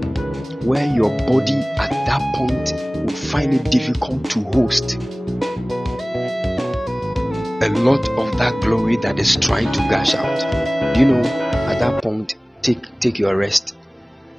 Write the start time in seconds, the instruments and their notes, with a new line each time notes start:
Already playing: fretless electric bass C2, tine electric piano A3 C4 E4 B4
0.03 floor tom
0.15 fretless electric bass C#2, tine electric piano D#3 E3 C#4 B4, kick, closed hi-hat
0.33 snare
0.44 closed hi-hat
0.61 fretless electric bass C#2, closed hi-hat
0.75 soprano saxophone F#5, snare
0.90 fretless electric bass C#2, closed hi-hat
0.97 soprano saxophone D#5
1.03 fretless electric bass C#3, soprano saxophone E5, closed hi-hat
1.19 kick, closed hi-hat
1.32 fretless electric bass G#2, closed hi-hat
1.48 closed hi-hat
1.61 closed hi-hat
1.77 kick, closed hi-hat
1.90 fretless electric bass C#3, soprano saxophone G#5, snare
2.06 kick
2.19 fretless electric bass C#2, soprano saxophone G#5, closed hi-hat
2.35 fretless electric bass D2, closed hi-hat
2.48 fretless electric bass D#2, tine electric piano F3 C#4 D#4 A4, soprano saxophone D#5, kick, closed hi-hat
2.55 tine electric piano F#3
2.78 snare, closed hi-hat
2.94 fretless electric bass D#2, closed hi-hat
3.08 snare
3.23 fretless electric bass D#2, closed hi-hat
3.36 fretless electric bass D#3, kick, closed hi-hat
3.52 snare, closed hi-hat
3.65 fretless electric bass D#3, kick, closed hi-hat
3.95 kick, closed hi-hat
4.10 fretless electric bass D#2, closed hi-hat
4.25 snare
4.52 fretless electric bass B1, tine electric piano F#3 E4 F#4 G#4, kick, closed hi-hat
4.68 closed hi-hat
4.82 closed hi-hat
4.99 snare
5.11 closed hi-hat
5.27 fretless electric bass B1, closed hi-hat
5.41 soprano saxophone B4, snare
5.56 fretless electric bass B1
5.69 fretless electric bass B2, soprano saxophone B4, closed hi-hat
5.85 kick, snare, closed hi-hat
5.99 soprano saxophone E5, muted fretless electric bass stroke, closed hi-hat
6.14 fretless electric bass B2
6.28 closed hi-hat
6.44 fretless electric bass F#2, kick, closed hi-hat
6.57 fretless electric bass B2, soprano saxophone C#5, snare
6.73 kick
6.87 fretless electric bass B1, soprano saxophone B4, closed hi-hat
7.02 fretless electric bass G#1, closed hi-hat
7.15 fretless electric bass A1, tine electric piano F#3 C4 E4 A4, soprano saxophone B4, kick, closed hi-hat
7.31 soprano saxophone A4, snare
7.45 closed hi-hat
7.60 fretless electric bass A1, closed hi-hat
7.75 soprano saxophone C5, snare
7.90 fretless electric bass A1
8.03 fretless electric bass A2, soprano saxophone C5, kick, closed hi-hat
8.19 closed hi-hat
8.31 fretless electric bass B1, tine electric piano D#3 B3 C#4 A4, soprano saxophone B4, kick, closed hi-hat
8.48 closed hi-hat
8.62 fretless electric bass A1, kick, closed hi-hat
8.77 fretless electric bass A1, closed hi-hat
8.91 high tom
9.06 fretless electric bass C#2, mid tom
9.20 fretless electric bass B1, mid tom
9.35 fretless electric bass C2, floor tom
9.49 fretless electric bass C#2, kick, crash
9.65 tine electric piano E3 C#4 D#4 B4
9.78 fretless electric bass C#2, soprano saxophone G#5, kick, snare, closed hi-hat
10.07 soprano saxophone E5, snare, closed hi-hat
10.23 fretless electric bass C#3, tine electric piano E3 C#4 D#4 B4
10.36 closed hi-hat
10.52 fretless electric bass D#2, soprano saxophone E5, kick, snare
10.65 soprano saxophone E5, closed hi-hat
10.81 fretless electric bass C#2, tine electric piano E3 C#4 D#4 B4
10.95 kick, closed hi-hat
11.10 fretless electric bass G#1, soprano saxophone D#5
11.23 soprano saxophone E5, snare, closed hi-hat
11.39 tine electric piano E3 C#4 D#4 B4
11.52 fretless electric bass F#1, tine electric piano F#3 C#4 E4 A4, kick, open hi-hat
11.69 soprano saxophone E5
11.81 fretless electric bass F#1, soprano saxophone C#5, closed hi-hat
11.97 tine electric piano F#3 C#4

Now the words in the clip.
where your body at that point will find it difficult to host a lot of that glory that is trying to gush out. You know, at that point, take take your rest.